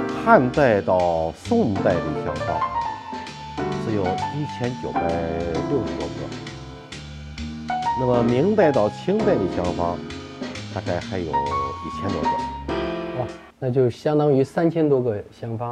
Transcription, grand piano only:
Already playing: D#3 A#3 C4 G4
1.75 D3 A#3 C4 A4
1.95 D5
2.07 F4
2.15 A4
2.28 C5
2.40 D5
2.47 F5
2.55 A5
2.61 C6
2.75 A#5
2.85 A5
3.57 D3 G3 A3 F#4
4.06 F#5
4.22 A5
4.94 C#3 G3 C4 F4 G5
5.54 D3 F3 C4 E4
7.70 F#5
7.86 A#5
8.13 C3 F#3 G#3 D#4
8.62 G#5
9.19 C#3 F3 C4 D#4
11.33 A#5
11.51 C#6
12.25 A#5
12.68 F3 A3 E4 G4

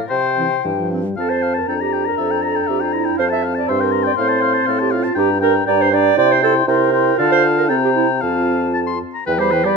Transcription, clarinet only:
0.38 C4
0.92 C4
1.18 A4
1.30 C5
1.57 A#4
1.68 A4
1.81 G4
2.07 A#4
2.19 A4
2.69 G4
2.82 F4
2.94 E4
3.19 C5
3.32 E5
3.58 D5
3.69 C5
3.81 A#4
4.06 D5
4.19 C5
4.68 A4
4.81 G4
4.94 F4
5.18 G4
5.42 A#4
5.67 D5
5.81 C5
5.93 D5
6.18 D5
6.31 C5
6.43 A4
6.68 A#4
7.19 A4
7.32 C5
7.58 A#4
7.70 A4
7.84 G4
7.95 E4
8.23 F4
9.27 B4
9.40 C5
9.66 D5

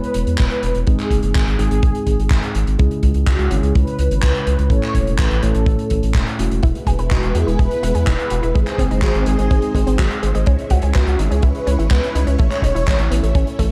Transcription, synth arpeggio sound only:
6.63 E4
6.87 G#4
6.99 B4
7.11 D#4
7.35 F#4
7.47 E4
7.59 G#4
7.83 E4
7.95 G#4
8.07 D#4
8.31 F#4
8.43 E4
8.55 G#3
8.79 C4
8.91 D#4
9.03 F#3
9.27 G#3
9.39 G#3
9.51 C4
9.75 G#3
9.87 C4
9.99 F#3
10.23 G#3
10.35 G#3
10.47 C#4
10.71 F#4
10.83 G#4
10.95 B3
11.19 D#4
11.31 C#4
11.43 E4
11.67 C#4
11.79 E4
11.91 B3
12.15 D#4
12.27 C#4
12.39 A3
12.63 D#4
12.75 E4
12.87 G#3
13.11 B3
13.23 A3
13.35 C#4
13.59 A3

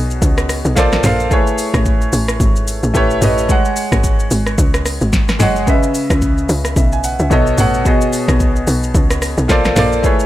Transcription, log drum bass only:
Already playing: B1
0.22 C#2
0.65 B1
1.04 A#1
1.74 A1
2.13 A1
2.40 G#1
2.83 A1
2.95 A1
3.22 A1
3.92 G#1
4.31 G#1
4.58 C#2
5.01 G#1
5.40 F#1
6.10 C#2
6.49 C#2
6.76 B1
7.20 C#2
7.31 B1
7.58 A1
8.28 B1
8.67 B1
8.95 C#2
9.38 B1
9.76 A#1

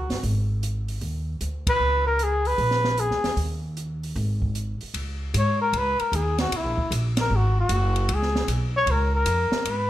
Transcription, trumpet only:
Already playing: F#4
1.69 B4
2.07 A#4
2.23 G#4
2.47 B4
3.00 G#4
5.38 C#5
5.61 A#4
5.77 B4
6.00 A#4
6.15 G#4
6.41 F#4
6.57 E4
7.21 A#4
7.36 F#4
7.61 F#4
8.15 G#4
8.77 C#5
8.91 A#4
9.15 A#4
9.71 B4

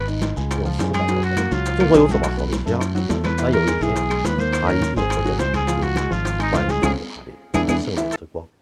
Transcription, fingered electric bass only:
Already playing: G#1
0.37 C#2
0.80 F#2
1.51 C#2
1.94 B1
2.67 F#2
3.10 E2
3.81 B1
4.24 D#2
4.96 G#1
5.40 C#2
6.11 G#1
6.54 C#2
6.83 C#2
7.55 E2
7.69 E2

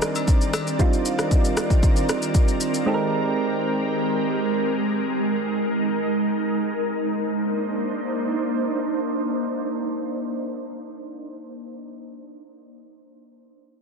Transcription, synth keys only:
Already playing: G3 C4 D4 D#4 A#4
0.79 G3 C4 D4 D#4 F4
2.86 G#3 C4 D#4 G4 A4
2.94 A#4

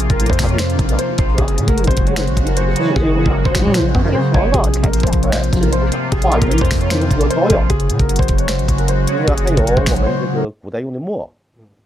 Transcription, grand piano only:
0.10 A#4
0.30 C5
0.50 C#5
0.59 C5
0.89 A#4
0.99 C5
1.38 G#4
1.68 A#4
1.88 C5
2.07 C#5
2.17 C5
2.47 A#4
2.57 C5
2.96 G#4
3.26 A#4
3.46 C5
3.65 C#5
3.75 C5
4.05 A#4
4.15 C5
4.54 G#4
4.84 A#4
5.04 C5
5.23 C#5
5.33 C5
5.63 A#4
5.73 C5
6.12 G#4
6.42 A#4
6.61 C5
6.81 C#5
6.91 C5
7.20 A#4
7.30 C5
7.70 G#4
8.00 A#4
8.19 C5
8.39 C#5
8.49 C5
8.78 A#4
8.89 C5
9.28 G#4
9.57 A#4
9.77 C5
9.97 C#5
10.07 C5
10.36 A#4

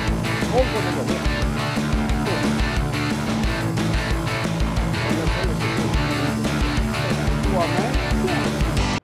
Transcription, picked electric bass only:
0.08 A1
0.25 A1
0.41 C#2
0.58 D2
0.75 D2
1.09 D2
1.25 D2
1.42 D2
1.76 D2
1.93 D2
2.10 D2
2.26 A1
2.43 D2
2.60 D2
2.77 D2
2.93 D2
3.11 D2
3.27 A1
3.43 A1
3.77 A1
3.94 A1
4.11 A1
4.44 A1
4.60 A1
4.77 A1
4.94 E1
5.11 A1
5.27 A1
5.44 A1
5.61 A1
5.78 C#2
5.94 D2
6.11 D2
6.44 D2
6.61 D2
6.77 D2
7.11 D2
7.27 D2
7.44 D2
7.61 A1
7.77 D2
7.94 D2
8.11 D2
8.27 D2
8.44 D2
8.61 A1
8.77 G1
8.94 G1

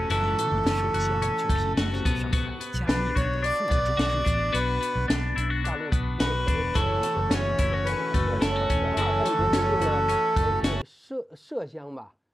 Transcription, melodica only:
0.10 A4
2.88 B4
3.17 C#5
3.45 D5
4.54 B4
6.20 B4
6.75 A4
7.29 C#5
7.84 B4
8.41 A4
8.97 A4

